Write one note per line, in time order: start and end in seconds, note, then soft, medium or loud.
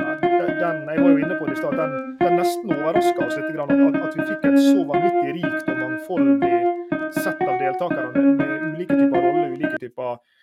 0.00 0.13 D#4 medium
0.23 0.38 F4 medium
0.48 0.78 D#4 medium
0.98 1.12 C#4 medium
1.22 1.37 D#4 medium
1.47 1.62 D#4 medium
1.72 2.02 C4 medium
2.21 2.51 F4 medium
2.71 2.86 D#4 medium
2.96 3.10 F4 medium
3.20 3.50 D#4 medium
3.70 3.85 C#4 medium
3.94 4.09 D#4 medium
4.19 4.34 D#4 medium
4.44 4.74 C#4 medium
4.94 5.23 F4 medium
5.43 5.58 D#4 medium
5.68 5.98 D#4 medium
6.17 6.32 C#4 medium
6.42 6.72 F4 medium
6.92 7.07 D#4 medium
7.16 7.31 D#4 medium
7.41 7.71 F#4 medium
7.91 8.05 D#4 medium
8.15 8.30 C#4 medium
8.40 8.70 D#4 medium
8.90 9.04 C#4 medium
9.14 9.44 F4 medium
9.64 9.77 D#4 medium